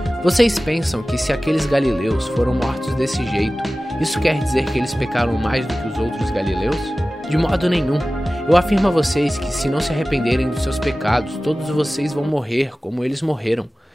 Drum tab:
HH |xxxxxxxx|xxxxxxxx|xxxxxxxx|xxxxxxxx|
SD |--o---o-|--o---o-|--o---o-|--o---o-|
BD |oo-oo---|oo-ooo--|oo-oo---|oo-o-o--|

HH |xxxxxxxx|xxxx----|
SD |--o---o-|--o-----|
BD |oo-oo---|oo-o----|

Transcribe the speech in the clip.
vocês pensam que se aqueles galileus foram mortos desse jeito, isso quer dizer que eles pecaram mais do que os outros galileus? De modo nenhum. Eu afirmo a vocês que se não se arrependerem dos seus pecados, todos vocês vão morrer como eles morreram.